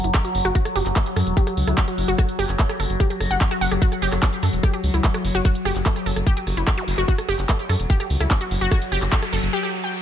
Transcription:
Already playing: F#3
0.04 F#1 E4, closed hi-hat
0.14 kick, cross-stick, clap, closed hi-hat
0.25 F#4, closed hi-hat
0.35 F#1, open hi-hat
0.45 F#1 F#4, cross-stick, closed hi-hat
0.55 F#4, kick, closed hi-hat
0.65 cross-stick, closed hi-hat
0.76 F#1 G4, open hi-hat
0.86 F#1, clap, closed hi-hat
0.96 A4, kick, cross-stick, clap, closed hi-hat
1.06 closed hi-hat
1.16 F#2 A4, cross-stick, open hi-hat
1.27 E1, closed hi-hat
1.37 G4, kick, closed hi-hat
1.47 G4, cross-stick, closed hi-hat
1.57 C#2, open hi-hat
1.67 C#2 E4, cross-stick, closed hi-hat
1.78 kick, clap, closed hi-hat
1.88 F#4, closed hi-hat
1.98 F#1, open hi-hat
2.08 F#1 F#4, closed hi-hat
2.18 F#4, kick, cross-stick, closed hi-hat
2.29 closed hi-hat
2.39 F#1 G4, open hi-hat
2.49 F#1, cross-stick, clap, closed hi-hat
2.59 A4, kick, clap, closed hi-hat
2.69 cross-stick, closed hi-hat
2.80 F#1 A4, open hi-hat
2.90 F#1, closed hi-hat
3.00 G4, kick, cross-stick, closed hi-hat
3.10 G4, closed hi-hat
3.20 F#1, cross-stick, open hi-hat
3.31 F#1 F#5, closed hi-hat
3.41 F#5, kick, clap, closed hi-hat
3.51 F#4, cross-stick, closed hi-hat
3.61 F#1 F#5, open hi-hat
3.71 F#1 G4, cross-stick, closed hi-hat
3.82 F#4, kick, closed hi-hat, shaker
3.92 cross-stick, closed hi-hat
4.02 F#1 G4, open hi-hat, shaker
4.12 F#1, cross-stick, clap, closed hi-hat, shaker
4.22 A4, kick, clap, closed hi-hat, shaker
4.33 closed hi-hat
4.43 F#2 A4, cross-stick, open hi-hat, shaker
4.53 E1, closed hi-hat, shaker
4.63 G4, kick, cross-stick, closed hi-hat, shaker
4.74 G4, closed hi-hat
4.83 C#2, open hi-hat, shaker
4.94 C#2 E4, cross-stick, closed hi-hat, shaker
5.04 kick, clap, closed hi-hat, shaker
5.14 F#4, cross-stick, closed hi-hat
5.25 F#1, open hi-hat, shaker
5.35 F#1 F#4, closed hi-hat, shaker
5.45 F#4, kick, cross-stick, closed hi-hat, shaker
5.55 closed hi-hat
5.65 F#1 G4, cross-stick, open hi-hat, shaker
5.76 F#1, clap, closed hi-hat, shaker
5.86 A4, kick, clap, closed hi-hat, shaker
5.96 cross-stick, closed hi-hat
6.06 F#1 A4, open hi-hat, shaker
6.16 F#1, cross-stick, closed hi-hat, shaker
6.26 G4, kick, closed hi-hat, shaker
6.37 G4, closed hi-hat
6.47 F#1, cross-stick, open hi-hat, shaker
6.57 F#1 E4, closed hi-hat, shaker
6.67 kick, cross-stick, clap, closed hi-hat, shaker
6.78 F#4, closed hi-hat, zap
6.88 F#1, open hi-hat, shaker
6.98 F#1 F#4, cross-stick, closed hi-hat, shaker
7.08 F#4, kick, closed hi-hat, riser, shaker
7.18 cross-stick, closed hi-hat
7.29 F#1 G4, open hi-hat, shaker
7.38 F#1, clap, closed hi-hat, shaker
7.49 A4, kick, cross-stick, clap, closed hi-hat, shaker
7.59 closed hi-hat
7.69 F#2 A4, cross-stick, open hi-hat, shaker
7.80 E1, closed hi-hat, shaker
7.89 G4, kick, closed hi-hat, shaker
8.00 G4, cross-stick, closed hi-hat
8.10 C#2, open hi-hat, shaker
8.20 C#2 E4, cross-stick, closed hi-hat, shaker
8.31 kick, clap, closed hi-hat, shaker
8.41 F#4, closed hi-hat
8.51 F#1, open hi-hat, shaker
8.61 F#1 F#4, closed hi-hat, shaker
8.71 F#4, kick, cross-stick, closed hi-hat, shaker
8.82 closed hi-hat
8.92 F#1 G4, open hi-hat, shaker
9.02 F#1, cross-stick, clap, closed hi-hat, shaker
9.12 A4, kick, clap, closed hi-hat, shaker
9.23 cross-stick, closed hi-hat
9.33 F#1 A4, open hi-hat, shaker
9.43 F#1, closed hi-hat, shaker
9.53 G4
9.63 G4
9.84 G5

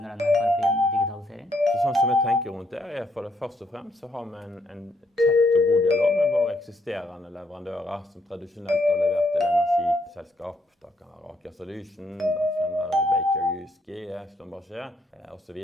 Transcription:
0.20 D5
0.35 F5
0.63 G5
1.52 D5
1.67 F5
1.95 G5
5.18 A#4
5.91 D5
8.69 D5
9.41 F5
12.20 D#5
12.92 G5

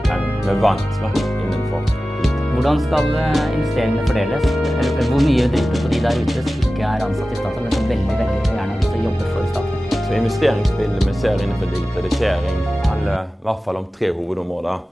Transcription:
0.04 G#1 C3 D#3 G#3 B3 C4 D#4 G#4 C5 G5, kick, closed hi-hat
0.12 C4
0.38 G4
0.43 closed hi-hat
0.75 A#4, closed hi-hat
0.79 G1
1.12 G#1 G#2 C3 G#3 C4 D#4 F#4 B4 C5, closed hi-hat
1.16 snare
1.22 C5
1.48 A#4, closed hi-hat
1.86 E4 A#4 C#5, kick, closed hi-hat
2.23 C#2 C#3 E3 G#3 A#3 C#4 D#4 G4 A#4, kick, closed hi-hat
2.30 E4 G#4
2.62 closed hi-hat
2.95 A#1 C5, closed hi-hat
3.33 G#1 G#3 A#3 C#4 D#4 E4 A#4 C5, snare, closed hi-hat
3.41 E4
3.71 closed hi-hat
4.07 kick, closed hi-hat
4.43 D#2 D#3 G#3 A#3 C#4 G#4 A#4 D#5, kick, snare
4.64 snare
4.82 snare
5.00 snare
5.16 C#2, snare
5.37 snare
5.51 D#2 D#3 F3 C#4 F#4 A#4 D#5
5.56 G3 G4, snare
5.74 snare
5.89 D#5, snare
6.09 snare
6.27 F5, snare
6.46 snare
6.61 G#1 D#3 G3 A#3 C4 F#4 C5 D#5 G5 C6, kick, closed hi-hat
6.68 G4
7.00 A#4, closed hi-hat
7.18 G#4
7.35 C5, closed hi-hat
7.70 C2 E3 G3 A#3 C4 E4 G4 C5 E5 A#5, snare, closed hi-hat
8.09 E5, closed hi-hat
8.27 C5
8.45 E1 A#4, kick, closed hi-hat
8.81 F1 F3 G#3 D#4 G4 G#4 D#5 F5 G5 D#6, kick, closed hi-hat
9.19 A#4, closed hi-hat
9.37 G#4
9.54 G4, closed hi-hat
9.91 G#1 F4, snare, closed hi-hat
10.29 G4, closed hi-hat
10.47 G#4
10.65 A1 A#4, kick, closed hi-hat
11.00 A#1 C#3 F3 G#3 A#3 C4 G#4 F5 A#5 C#6, kick, closed hi-hat
11.38 closed hi-hat
11.75 closed hi-hat
12.11 C#2, snare, closed hi-hat
12.47 C#5, closed hi-hat
12.66 F5
12.82 D2 G#5, kick, closed hi-hat

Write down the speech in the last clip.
enn vi vant med innenfor IT. Hvordan skal eh, investeringene fordeles? Eller hvor mye drypper på de der ute som ikke er ansatt i Statoil, men som veldig veldig gjerne har lyst til å jobbe for Statoil? Så Investeringsbildet vi ser innenfor digitalisering, handler i hvert fall om tre hovedområder.